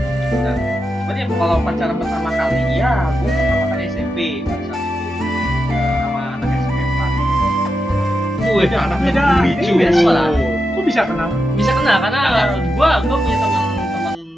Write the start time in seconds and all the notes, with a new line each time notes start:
Already playing: C3 G#3 C4 G4 D5 F5
0.07 C2
0.31 B3 F4 A4
0.55 G2 G3 A3 F4 B4 E5
0.81 G5
1.28 B3 F4 A4 A5
1.53 D2 D3
1.77 B3 F4 A4
2.01 D2 G5
2.28 E5
2.49 C2 C3 E3 B3 D4 E4 D5
2.78 F5
3.01 G5
3.23 E3 B3 D4 E5
3.48 G2
3.74 D5
3.97 E2 E3 B3 D4
4.45 F2 F3 A3 D4 G4 F5
4.73 A5
5.19 A3 D4 G4 B5
5.43 C2 C3
5.68 A3 D4 G4 F5
5.93 D2
6.41 C2 C3 E3 B3 D4 E4 G5
6.69 B5
7.15 E3 B3 D4 C6
7.40 G2
7.66 C5
7.89 G2 E3 D4
8.37 C2 C3 G3 A3 D4 G4 E5
8.64 G5
9.11 G3 A3 D4 A5
9.35 E2 C3 F5
9.60 G3 C#4 F4
9.84 A1 G3 C#5
10.09 F3 C4 E4 D5
10.33 D2 D3 C4 E5
10.83 F5
11.07 E3 A3 D4 C5
11.29 C2 C3 A3 E4 D5
11.57 C5
11.79 G2 E3 A3 D4
12.29 C2 C3 E3 B3 D4 E5
12.54 G5
13.03 E3 B3 D4 A5
13.27 G2
13.51 E3 B3 D4
13.76 E2 G5